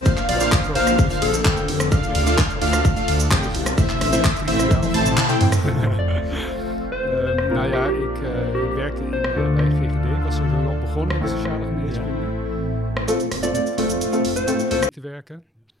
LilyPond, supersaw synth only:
\new Staff \with { instrumentName = "Supersaw synth" } { \time 4/4 \key f \major \tempo 4 = 129 <bes d' f' c'' f''>8. <bes d' f' c'' f''>8 r16 <bes d' f' c'' f''>8. <bes d' f' c'' f''>16 r8 <bes d' f' c'' g''>16 r8. | <a d' f' d'' f''>8. <a d' f' d'' f''>8 r16 <a d' f' d'' f''>8. <a d' f' d'' f''>16 r8 <a d' f' d'' g''>16 r8. | <a c' e' c'' e''>8. <a c' e' c'' e''>8 r16 <a c' e' c'' e''>8. <a c' e' c'' e''>16 <a c' e' c'' a''>8. <a c' e' c'' g''>16 r8 | r1 |
r1 | r1 | r1 | <a c' f' c'' f''>8. <a c' f' c'' f''>8 r16 <a c' f' c'' f''>8. <a c' f' c'' f''>16 r8 <a c' f' c'' g''>16 r8. | }